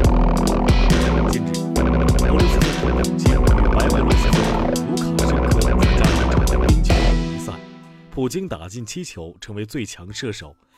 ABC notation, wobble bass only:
X:1
M:4/4
L:1/8
Q:1/4=140
K:Em
V:1 name="Wobble bass" clef=bass
E,,,2 E,,,2 B,,,2 z2 | B,,,2 B,,,2 z B,,, z B,,, | A,,,2 A,,,2 E,,,2 z2 | B,,,2 B,,,2 B,,,3 z |
E,,, z6 z |]